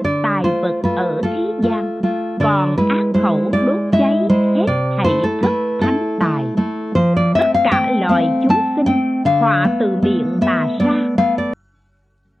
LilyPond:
\new Staff \with { instrumentName = "Nylon-string guitar" } { \time 6/8 \key a \minor \tempo 4. = 52 << { d''8 c''8 b'8 a'4. | d''8 b'8 c''8 d''8 e''8 c''8 | d''8 c''16 a'16 b'8 a'4. | c''16 d''16 e''16 f''16 g''8 f''8 a''8 g''8 |
f''4. e''8 d''8 f''16 d''16 | } \\ { d8 <a f'>8 <a f'>8 <a f'>8 <a f'>8 <a f'>8 | d8 <gis e'>8 <gis e'>8 <gis e'>8 <gis e'>8 <gis e'>8 | c8 <a e'>8 <a e'>8 <a e'>8 <a e'>8 <a e'>8 | f8 <a c'>8 <a c'>8 <a c'>8 <a c'>8 <a c'>8 |
d8 <a b>8 <a b>8 <a b>8 <a b>8 <a b>8 | } >> }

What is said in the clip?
tài vật ở thế gian, còn ác khẩu đốt cháy hết thảy thất thánh tài. Tất cả loài chúng sinh họa từ miệng mà ra